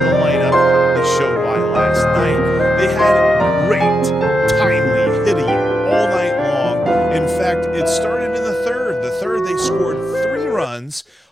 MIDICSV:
0, 0, Header, 1, 3, 480
1, 0, Start_track
1, 0, Key_signature, 0, "minor"
1, 0, Tempo, 817439
1, 1036, Time_signature, 3, 2, 24, 8
1, 2476, Tempo, 852273
1, 3436, Tempo, 943396
1, 5356, Tempo, 865801
1, 5893, End_track
2, 0, Start_track
2, 0, Title_t, "Clarinet"
2, 0, Program_c, 0, 71
2, 0, Note_on_c, 0, 72, 74
2, 72, Note_on_c, 0, 74, 79
2, 81, Note_off_c, 0, 72, 0
2, 319, Note_on_c, 0, 72, 68
2, 328, Note_off_c, 0, 74, 0
2, 565, Note_on_c, 0, 70, 73
2, 574, Note_off_c, 0, 72, 0
2, 802, Note_on_c, 0, 68, 67
2, 811, Note_off_c, 0, 70, 0
2, 1038, Note_off_c, 0, 68, 0
2, 1043, Note_on_c, 0, 72, 62
2, 1285, Note_on_c, 0, 70, 71
2, 1294, Note_off_c, 0, 72, 0
2, 1524, Note_on_c, 0, 72, 75
2, 1533, Note_off_c, 0, 70, 0
2, 1693, Note_off_c, 0, 72, 0
2, 1764, Note_on_c, 0, 75, 75
2, 2002, Note_on_c, 0, 74, 78
2, 2011, Note_off_c, 0, 75, 0
2, 2321, Note_off_c, 0, 74, 0
2, 2477, Note_on_c, 0, 72, 69
2, 2956, Note_on_c, 0, 69, 58
2, 2964, Note_off_c, 0, 72, 0
2, 3186, Note_on_c, 0, 71, 55
2, 3194, Note_off_c, 0, 69, 0
2, 3436, Note_on_c, 0, 72, 64
2, 3444, Note_off_c, 0, 71, 0
2, 3672, Note_on_c, 0, 74, 65
2, 3680, Note_off_c, 0, 72, 0
2, 3917, Note_off_c, 0, 74, 0
2, 3920, Note_on_c, 0, 71, 63
2, 5106, Note_off_c, 0, 71, 0
2, 5126, Note_on_c, 0, 66, 56
2, 5365, Note_on_c, 0, 67, 60
2, 5374, Note_off_c, 0, 66, 0
2, 5603, Note_on_c, 0, 72, 69
2, 5612, Note_off_c, 0, 67, 0
2, 5726, Note_on_c, 0, 69, 57
2, 5734, Note_off_c, 0, 72, 0
2, 5842, Note_on_c, 0, 71, 70
2, 5850, Note_off_c, 0, 69, 0
2, 5893, Note_off_c, 0, 71, 0
2, 5893, End_track
3, 0, Start_track
3, 0, Title_t, "Grand piano"
3, 0, Program_c, 1, 0
3, 0, Control_c, 1, 64, 127
3, 0, Note_on_c, 1, 29, 59
3, 0, Note_on_c, 1, 41, 58
3, 0, Note_on_c, 1, 48, 65
3, 0, Note_on_c, 1, 53, 62
3, 0, Note_on_c, 1, 60, 59
3, 0, Note_on_c, 1, 70, 79
3, 0, Note_on_c, 1, 82, 108
3, 80, Note_on_c, 1, 63, 62
3, 149, Note_off_c, 1, 60, 0
3, 196, Note_on_c, 1, 68, 58
3, 271, Note_off_c, 1, 63, 0
3, 297, Note_off_c, 1, 70, 0
3, 306, Note_on_c, 1, 84, 97
3, 314, Note_on_c, 1, 72, 68
3, 316, Note_off_c, 1, 82, 0
3, 316, Note_on_c, 1, 65, 60
3, 390, Note_off_c, 1, 68, 0
3, 434, Note_on_c, 1, 68, 55
3, 510, Note_off_c, 1, 65, 0
3, 556, Note_on_c, 1, 65, 50
3, 629, Note_off_c, 1, 68, 0
3, 675, Note_on_c, 1, 68, 50
3, 749, Note_off_c, 1, 65, 0
3, 798, Note_on_c, 1, 63, 57
3, 867, Note_off_c, 1, 68, 0
3, 916, Note_off_c, 1, 53, 0
3, 916, Note_on_c, 1, 53, 48
3, 989, Note_off_c, 1, 63, 0
3, 1011, Note_off_c, 1, 72, 0
3, 1012, Note_off_c, 1, 29, 0
3, 1015, Note_off_c, 1, 41, 0
3, 1028, Note_on_c, 1, 87, 86
3, 1030, Note_on_c, 1, 27, 58
3, 1031, Note_off_c, 1, 84, 0
3, 1034, Note_on_c, 1, 75, 74
3, 1035, Note_off_c, 1, 53, 0
3, 1036, Note_on_c, 1, 39, 58
3, 1045, Control_c, 1, 64, 0
3, 1046, Note_off_c, 1, 48, 0
3, 1123, Control_c, 1, 64, 127
3, 1151, Note_on_c, 1, 46, 54
3, 1270, Note_on_c, 1, 53, 60
3, 1345, Note_off_c, 1, 46, 0
3, 1397, Note_on_c, 1, 60, 53
3, 1465, Note_off_c, 1, 53, 0
3, 1521, Note_on_c, 1, 63, 56
3, 1590, Note_off_c, 1, 60, 0
3, 1639, Note_on_c, 1, 67, 58
3, 1714, Note_off_c, 1, 63, 0
3, 1735, Note_off_c, 1, 75, 0
3, 1756, Note_off_c, 1, 87, 0
3, 1756, Note_on_c, 1, 84, 88
3, 1763, Note_on_c, 1, 72, 70
3, 1765, Note_on_c, 1, 65, 59
3, 1834, Note_off_c, 1, 67, 0
3, 1886, Note_on_c, 1, 67, 52
3, 1957, Note_off_c, 1, 65, 0
3, 1976, Note_off_c, 1, 27, 0
3, 1979, Note_off_c, 1, 39, 0
3, 1987, Note_off_c, 1, 72, 0
3, 1996, Note_on_c, 1, 82, 81
3, 2000, Note_off_c, 1, 84, 0
3, 2001, Note_on_c, 1, 70, 56
3, 2003, Note_on_c, 1, 41, 55
3, 2005, Note_off_c, 1, 67, 0
3, 2013, Control_c, 1, 64, 0
3, 2118, Control_c, 1, 64, 127
3, 2122, Note_on_c, 1, 48, 39
3, 2222, Note_off_c, 1, 70, 0
3, 2234, Note_on_c, 1, 80, 86
3, 2236, Note_off_c, 1, 82, 0
3, 2241, Note_on_c, 1, 68, 62
3, 2243, Note_on_c, 1, 53, 51
3, 2310, Note_off_c, 1, 48, 0
3, 2359, Note_on_c, 1, 60, 46
3, 2431, Note_off_c, 1, 53, 0
3, 2461, Note_off_c, 1, 68, 0
3, 2463, Note_off_c, 1, 41, 0
3, 2472, Note_on_c, 1, 81, 70
3, 2474, Note_off_c, 1, 80, 0
3, 2478, Note_off_c, 1, 60, 0
3, 2478, Note_on_c, 1, 69, 62
3, 2479, Note_on_c, 1, 38, 50
3, 2487, Control_c, 1, 64, 0
3, 2572, Control_c, 1, 64, 127
3, 2597, Note_on_c, 1, 45, 51
3, 2713, Note_on_c, 1, 53, 55
3, 2785, Note_off_c, 1, 45, 0
3, 2833, Note_on_c, 1, 60, 50
3, 2903, Note_off_c, 1, 53, 0
3, 2954, Note_on_c, 1, 62, 53
3, 3023, Note_off_c, 1, 60, 0
3, 3072, Note_on_c, 1, 65, 49
3, 3143, Note_off_c, 1, 62, 0
3, 3167, Note_off_c, 1, 69, 0
3, 3186, Note_on_c, 1, 79, 87
3, 3187, Note_off_c, 1, 81, 0
3, 3192, Note_on_c, 1, 62, 49
3, 3192, Note_on_c, 1, 67, 64
3, 3264, Note_off_c, 1, 65, 0
3, 3316, Note_on_c, 1, 65, 44
3, 3388, Note_off_c, 1, 62, 0
3, 3421, Note_off_c, 1, 67, 0
3, 3428, Note_off_c, 1, 65, 0
3, 3429, Note_on_c, 1, 77, 67
3, 3435, Note_off_c, 1, 79, 0
3, 3436, Note_on_c, 1, 65, 53
3, 3437, Note_on_c, 1, 62, 49
3, 3546, Note_off_c, 1, 65, 0
3, 3554, Note_on_c, 1, 65, 41
3, 3625, Note_off_c, 1, 62, 0
3, 3674, Note_on_c, 1, 62, 47
3, 3746, Note_off_c, 1, 65, 0
3, 3798, Note_on_c, 1, 53, 38
3, 3870, Note_off_c, 1, 62, 0
3, 3897, Note_on_c, 1, 40, 44
3, 3899, Note_off_c, 1, 38, 0
3, 3903, Note_on_c, 1, 55, 34
3, 3906, Note_on_c, 1, 59, 32
3, 3907, Note_off_c, 1, 77, 0
3, 3912, Note_on_c, 1, 62, 35
3, 3914, Note_on_c, 1, 77, 72
3, 3916, Note_on_c, 1, 28, 43
3, 3918, Note_on_c, 1, 64, 36
3, 3920, Note_off_c, 1, 53, 0
3, 3922, Note_on_c, 1, 65, 50
3, 3930, Control_c, 1, 64, 0
3, 4027, Control_c, 1, 64, 127
3, 4381, Note_off_c, 1, 65, 0
3, 4396, Note_off_c, 1, 64, 0
3, 4396, Note_on_c, 1, 76, 59
3, 4397, Note_off_c, 1, 77, 0
3, 4403, Note_on_c, 1, 64, 46
3, 5107, Note_off_c, 1, 64, 0
3, 5124, Note_off_c, 1, 76, 0
3, 5305, Note_on_c, 1, 33, 42
3, 5316, Note_on_c, 1, 52, 35
3, 5327, Note_off_c, 1, 40, 0
3, 5329, Note_on_c, 1, 60, 36
3, 5330, Note_off_c, 1, 55, 0
3, 5331, Note_off_c, 1, 59, 0
3, 5334, Note_off_c, 1, 62, 0
3, 5336, Note_off_c, 1, 28, 0
3, 5338, Note_on_c, 1, 64, 36
3, 5350, Note_on_c, 1, 67, 37
3, 5369, Control_c, 1, 64, 0
3, 5463, Control_c, 1, 64, 127
3, 5893, Note_off_c, 1, 33, 0
3, 5893, Note_off_c, 1, 52, 0
3, 5893, Note_off_c, 1, 60, 0
3, 5893, Note_off_c, 1, 64, 0
3, 5893, Note_off_c, 1, 67, 0
3, 5893, End_track
0, 0, End_of_file